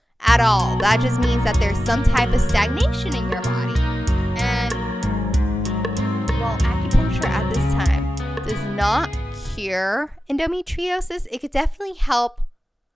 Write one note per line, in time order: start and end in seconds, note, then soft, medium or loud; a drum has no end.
0.28 0.79 B1 medium
0.28 2.81 B2 medium
0.28 kick loud
0.28 closed hi-hat medium
0.60 1.53 F#3 medium
0.60 closed hi-hat medium
0.80 cross-stick medium
0.90 1.16 B2 medium
0.90 1.85 A#3 soft
0.90 closed hi-hat medium
1.22 1.48 B1 medium
1.22 3.75 D#4 medium
1.22 kick medium
1.22 cross-stick medium
1.22 closed hi-hat soft
1.53 1.86 F#1 medium
1.53 2.19 F#3 medium
1.53 kick medium
1.53 closed hi-hat medium
1.86 2.12 G#1 medium
1.86 2.48 A#3 medium
1.86 closed hi-hat soft
2.17 2.42 A#1 medium
2.17 3.12 F#3 medium
2.17 cross-stick medium
2.17 closed hi-hat medium
2.48 2.74 D#2 medium
2.48 3.41 A#3 soft
2.48 closed hi-hat soft
2.80 3.31 B1 medium
2.80 kick loud
2.80 closed hi-hat medium
3.12 4.08 F#3 medium
3.12 closed hi-hat soft
3.32 cross-stick medium
3.42 3.70 B2 medium
3.42 4.38 A#3 soft
3.42 closed hi-hat medium
3.75 4.01 B1 medium
3.75 6.28 D#4 medium
3.75 kick medium
3.75 closed hi-hat soft
4.07 4.33 F#1 medium
4.07 4.70 F#3 medium
4.07 kick medium
4.07 closed hi-hat medium
4.39 4.89 A#1 medium
4.39 5.11 A#3 medium
4.39 closed hi-hat soft
4.70 5.37 F#3 medium
4.70 cross-stick medium
4.70 closed hi-hat medium
5.02 5.99 G#1 medium
5.02 5.32 G#2 medium
5.02 closed hi-hat soft
5.34 7.62 G#2 medium
5.34 kick loud
5.34 closed hi-hat medium
5.65 6.59 F#3 soft
5.65 closed hi-hat soft
5.85 cross-stick medium
5.97 6.23 G#2 medium
5.97 6.92 C4 medium
5.97 closed hi-hat medium
6.28 6.53 C2 medium
6.28 7.62 D#4 medium
6.28 kick medium
6.28 cross-stick medium
6.28 closed hi-hat soft
6.60 6.85 D#2 medium
6.60 7.23 F#3 medium
6.60 kick medium
6.60 closed hi-hat medium
6.91 7.17 A#1 medium
6.91 7.63 C4 medium
6.91 closed hi-hat soft
7.22 7.49 C2 medium
7.22 7.63 F#3 medium
7.22 cross-stick medium
7.22 closed hi-hat medium
7.54 7.80 C#2 medium
7.54 7.87 C#3 medium
7.54 closed hi-hat soft
7.86 8.52 C#2 medium
7.86 10.97 C#3 medium
7.86 kick loud
7.86 closed hi-hat medium
8.17 9.13 B3 medium
8.17 closed hi-hat medium
8.37 cross-stick medium
8.49 8.75 C#3 medium
8.49 9.44 E4 medium
8.49 closed hi-hat medium
8.81 9.06 C#2 medium
8.81 10.97 G#4 medium
8.81 kick medium
8.81 closed hi-hat soft
9.13 9.38 G#1 medium
9.13 9.77 B3 medium
9.13 kick medium
9.13 closed hi-hat medium
9.45 9.95 E1 medium
9.45 10.09 E4 medium
9.45 closed hi-hat soft
9.76 10.97 B3 medium
9.76 cross-stick medium
9.76 closed hi-hat medium
10.07 10.33 C2 medium
10.07 10.97 E4 soft
10.07 cross-stick medium
10.07 closed hi-hat soft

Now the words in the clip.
at all. That just means that there's some type of stagnation in your body. And well, acupuncture at this time does not cure endometriosis, it could definitely help